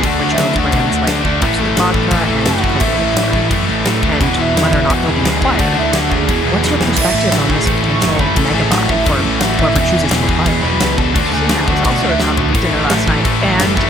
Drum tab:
CC |x-x-x-x-|x-x-x-x-|x-x-x-x-|x-x-x-x-|
SD |--o---o-|--o---o-|--o---o-|--o---o-|
FT |--------|--------|--------|--------|
BD |o--oo--o|o--oo--o|o--oo--o|o--oo--o|

CC |x-x-x---|x-x-x-x-|x-x-x-x-|x-x-x-x-|
SD |--o---oo|--o---o-|--o---o-|--o---o-|
FT |--------|--------|--------|--------|
BD |o--oo---|o--oo--o|o--oo--o|o--oo--o|

CC |x-x-x---|x-x-x-x-|
SD |--o---o-|--o---o-|
FT |-------o|--------|
BD |o--oo---|o--oo--o|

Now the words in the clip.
which owns brands like Absolut Vodka and Kahlua Liqueur and whether or not they'll be acquired. What's your perspective on this potential mega buy for whoever chooses to acquire them? Interesting. That was also a topic of dinner last night and